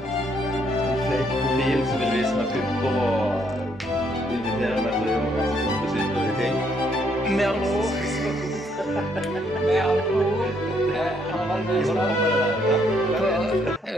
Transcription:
<<
  \new Staff \with { instrumentName = "Violin section" } { \time 2/4 \key g \mixolydian \tempo 4 = 96 f''8 g''16 f''16 e''8 d''8 | a''8 g''8 f''8 e''16 f''16 | d''4 r4 | \key g \major e''8 fis''16 g''16 a''8 g''16 fis''16 |
fis''8 g''16 a''16 b''8 a''16 g''16 | e''8 fis''16 g''16 a''8 g''16 e''16 | d''4. r8 | b'4 d''4 |
b'2 | c''4 e''4 | d''4 c''4 | }
  \new Staff \with { instrumentName = "Violin section" } { \time 2/4 \key g \mixolydian <d' g'>2 | <e' c''>4 <f' c''>4 | <g' b'>4. r8 | \key g \major <g' b'>4 <g' c''>4 |
<fis' c''>4 <g' b'>4 | <g' c''>2 | <g' b'>4 fis'8 g'16 a'16 | b'4 d''4 |
b'2 | c''4 e''4 | c''2 | }
  \new Staff \with { instrumentName = "Viola section" } { \time 2/4 \key g \mixolydian <g d'>2 | <g c'>4 <a c'>4 | <b d'>4. r8 | \key g \major <b e'>4 <a e'>4 |
<a d'>4 <g d'>4 | <g e'>2 | <g b>4 <a d'>8 r8 | d'8 e'16 fis'16 a'4 |
g'8 fis'16 e'16 fis'8 e'16 d'16 | e'8 fis'16 g'16 b'4 | a'8 g'16 fis'16 g'8 fis'16 e'16 | }
  \new Staff \with { instrumentName = "Cello section" } { \clef bass \time 2/4 \key g \mixolydian b,2 | c4 a,4 | g,4. r8 | \key g \major e,4 a,4 |
d,4 g,4 | c2 | d4. r8 | g,4 fis,4 |
g,2 | a,4 gis,4 | a,2 | }
  \new Staff \with { instrumentName = "Double bass section" } { \clef bass \time 2/4 \key g \mixolydian b,,2 | c,4 a,,4 | g,,4. r8 | \key g \major e,,4 a,,4 |
d,4 g,,4 | c,2 | d,4. r8 | g,,4 fis,,4 |
g,,2 | a,,4 gis,,4 | a,,2 | }
>>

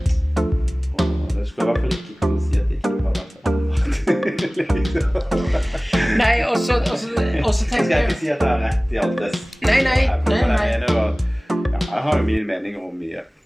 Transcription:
<<
  \new Staff \with { instrumentName = "Synth pluck" } { \time 4/4 \key f \major \tempo 4 = 97 r8 <f a d' f' a'>8 r8 <f a d' f' g'>8 r8 <f a d' f' a'>8 r8 <f a d' f' g'>8 | r8 <g bes d' g' bes'>8 r8 <g bes d' g' bes'>8 r8 <g bes d' g' c''>8 r8 <g bes d' g' bes'>8 | r8 <f a c' f' a'>8 r8 <f a c' f' a'>8 r8 <f a c' f' a'>8 r8 <f a c' f' a'>8 | r8 <f a c' f' c''>8 r8 <f a c' f' a'>8 r8 <f a c' f' c''>8 r8 <f a c' f' a'>8 |
r8 <f a d' f' a'>8 r8 <f a d' f' a'>8 r8 <f a d' f' g'>8 r8 <f a d' f' g'>8 | }
  \new Staff \with { instrumentName = "Sub bass" } { \clef bass \time 4/4 \key f \major d,8. c,8. d,8 r4. d,8 | g,,8 r16 g,,16 r8 d,8 g,,8 r4 c,8 | f,,8. f,,8. g,,8 r4. c,8 | f,,8 r16 f,,16 r8 c,8 f,,8 r4 a,,8 |
d,8. c,8. d,8 r4. d,8 | }
  \new DrumStaff \with { instrumentName = "Drums" } \drummode { \time 4/4 <hh bd>8 hh16 bd16 hh16 hh16 <hh sn>8 <hh bd>8 hh16 <bd ss>16 <hh sn>8 hh8 | <hh bd>8 hh16 bd16 <hh sn>16 hh16 hh8 <hh bd>16 hh16 hh16 ss16 <hh sn>16 hh16 <hh bd>16 sn16 | <hh bd>8 hh16 bd16 hh16 hh16 <hh sn>8 <hh bd>8 hh16 <bd ss>16 <hh sn>8 hh8 | <hh bd>8 hh16 bd16 <hh sn>16 hh16 hh8 <hh bd>8 hh16 ss16 <hh sn>8 <hh bd>16 sn16 |
<hh bd>8 hh16 bd16 hh16 hh16 <hh sn>8 <hh bd>8 hh16 <bd ss>16 <hh sn>8 hh8 | }
>>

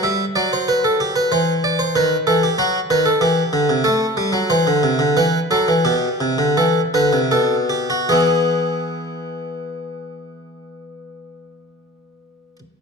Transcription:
<<
  \new Staff \with { instrumentName = "Harpsichord" } { \time 3/4 \key b \phrygian \tempo 4 = 87 e''8 d''16 c''16 b'16 a'16 g'16 b'16 c''8 d''16 c''16 | b'8 a'16 g'16 fis'8 b'16 a'16 g'4 | a'4 c''4 b'8 a'8 | g'4 a'8 b'8 a'8 g'16 fis'16 |
<b e' gis'>2.~ | <b e' gis'>2. | }
  \new Staff \with { instrumentName = "Harpsichord" } { \clef bass \time 3/4 \key b \phrygian g8 fis4. e4 | dis8 e8 fis8 dis8 e8 d16 c16 | a8 g16 fis16 e16 d16 c16 d16 e8 fis16 e16 | b,8 c16 d16 e8 d16 c16 b,4 |
e2.~ | e2. | }
>>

